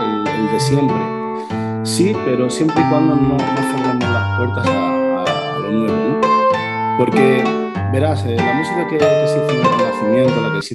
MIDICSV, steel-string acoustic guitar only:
0, 0, Header, 1, 2, 480
1, 0, Start_track
1, 0, Tempo, 624350
1, 200, Time_signature, 4, 2, 24, 8
1, 8159, End_track
2, 0, Start_track
2, 0, Title_t, "Steel-string acoustic guitar"
2, 0, Program_c, 0, 25
2, 0, Note_on_c, 0, 58, 44
2, 0, Note_on_c, 0, 63, 45
2, 0, Note_on_c, 0, 67, 51
2, 96, Note_off_c, 0, 58, 0
2, 99, Note_off_c, 0, 63, 0
2, 103, Note_off_c, 0, 67, 0
2, 196, Note_on_c, 0, 50, 63
2, 664, Note_off_c, 0, 50, 0
2, 678, Note_on_c, 0, 57, 45
2, 683, Note_on_c, 0, 66, 50
2, 684, Note_on_c, 0, 62, 35
2, 1064, Note_off_c, 0, 57, 0
2, 1065, Note_off_c, 0, 62, 0
2, 1067, Note_off_c, 0, 66, 0
2, 1152, Note_on_c, 0, 45, 66
2, 1623, Note_off_c, 0, 45, 0
2, 1640, Note_on_c, 0, 57, 46
2, 1642, Note_on_c, 0, 62, 43
2, 1648, Note_on_c, 0, 66, 43
2, 2026, Note_off_c, 0, 57, 0
2, 2028, Note_off_c, 0, 62, 0
2, 2028, Note_off_c, 0, 66, 0
2, 2125, Note_on_c, 0, 48, 68
2, 2590, Note_off_c, 0, 48, 0
2, 2603, Note_on_c, 0, 60, 50
2, 2606, Note_on_c, 0, 63, 45
2, 2614, Note_on_c, 0, 67, 52
2, 2987, Note_off_c, 0, 60, 0
2, 2989, Note_off_c, 0, 63, 0
2, 2994, Note_off_c, 0, 67, 0
2, 3086, Note_on_c, 0, 43, 64
2, 3551, Note_off_c, 0, 43, 0
2, 3564, Note_on_c, 0, 60, 46
2, 3568, Note_on_c, 0, 63, 42
2, 3573, Note_on_c, 0, 67, 44
2, 3948, Note_off_c, 0, 60, 0
2, 3951, Note_off_c, 0, 63, 0
2, 3952, Note_off_c, 0, 67, 0
2, 4039, Note_on_c, 0, 50, 61
2, 4507, Note_off_c, 0, 50, 0
2, 4519, Note_on_c, 0, 57, 47
2, 4526, Note_on_c, 0, 62, 42
2, 4526, Note_on_c, 0, 66, 48
2, 4905, Note_off_c, 0, 57, 0
2, 4907, Note_off_c, 0, 66, 0
2, 4909, Note_off_c, 0, 62, 0
2, 4999, Note_on_c, 0, 45, 64
2, 5466, Note_off_c, 0, 45, 0
2, 5470, Note_on_c, 0, 62, 45
2, 5474, Note_on_c, 0, 57, 51
2, 5478, Note_on_c, 0, 66, 52
2, 5858, Note_off_c, 0, 62, 0
2, 5861, Note_off_c, 0, 57, 0
2, 5863, Note_off_c, 0, 66, 0
2, 5956, Note_on_c, 0, 43, 64
2, 6423, Note_off_c, 0, 43, 0
2, 6436, Note_on_c, 0, 55, 54
2, 6440, Note_on_c, 0, 58, 44
2, 6446, Note_on_c, 0, 62, 54
2, 6821, Note_off_c, 0, 55, 0
2, 6821, Note_off_c, 0, 58, 0
2, 6826, Note_off_c, 0, 62, 0
2, 6916, Note_on_c, 0, 50, 68
2, 7382, Note_off_c, 0, 50, 0
2, 7394, Note_on_c, 0, 55, 52
2, 7398, Note_on_c, 0, 58, 44
2, 7403, Note_on_c, 0, 62, 47
2, 7778, Note_off_c, 0, 55, 0
2, 7781, Note_off_c, 0, 58, 0
2, 7782, Note_off_c, 0, 62, 0
2, 7875, Note_on_c, 0, 51, 65
2, 8159, Note_off_c, 0, 51, 0
2, 8159, End_track
0, 0, End_of_file